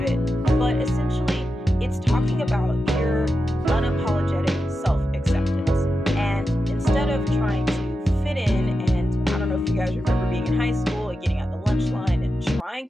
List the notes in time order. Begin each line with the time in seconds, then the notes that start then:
Already playing: F#2 E3 B3 C#4 E4 G#4 B4 C#5
0.07 A#1, closed hi-hat
0.27 closed hi-hat
0.45 B1 B2 F#3 G#3 D#4 F#4 G#4, kick, closed hi-hat
0.49 D#4 C#5
0.88 B1, closed hi-hat
1.28 snare, closed hi-hat
1.67 F#2, kick, closed hi-hat
2.07 B2 F#3 G#3 D#4, kick, closed hi-hat
2.28 closed hi-hat
2.47 B1, closed hi-hat
2.87 C#2 B2 F#3 G#3 D#4 F#4 G#4 B4, snare, closed hi-hat
2.96 C#5
3.27 E1, closed hi-hat
3.48 closed hi-hat
3.65 F#1 F#2 E3 E4 G#4 B4, kick, closed hi-hat
3.69 B3 C#4 C#5
4.07 F#1 E3 B3 C#4, closed hi-hat
4.47 snare, closed hi-hat
4.86 C#2, kick, closed hi-hat
5.26 F#2 E3 B3 C#4, kick, closed hi-hat
5.46 closed hi-hat
5.66 F#1 E4 G#4 B4 C#5, kick, closed hi-hat
6.06 G#1 F#2 E3 B3 C#4, snare, closed hi-hat
6.47 A#1, closed hi-hat
6.66 closed hi-hat
6.85 B1 B2 F#3 G#3 D#4 F#4 G#4, kick, closed hi-hat
6.90 C#5
7.27 B1 F#3 G#3 D#4, closed hi-hat
7.48 snare
7.67 snare, closed hi-hat
8.06 F#2, kick, closed hi-hat
8.46 B2 F#3 G#3 D#4, kick, closed hi-hat
8.88 B1, kick, closed hi-hat
9.27 C#2 F#3 G#3 D#4, snare, closed hi-hat
9.67 A#1, closed hi-hat
9.87 closed hi-hat
10.05 B1 B2 F#3 A#3 D#4 F#4 A#4, kick, closed hi-hat
10.10 C#5
10.46 B1 F#3 A#3 D#4, closed hi-hat
10.86 snare, closed hi-hat
11.26 F#2, kick, closed hi-hat
11.66 B2 F#3 A#3 D#4, kick, closed hi-hat
11.86 closed hi-hat
12.07 B1, kick, closed hi-hat
12.47 C#2 B2 F#3 A#3 D#4, snare, closed hi-hat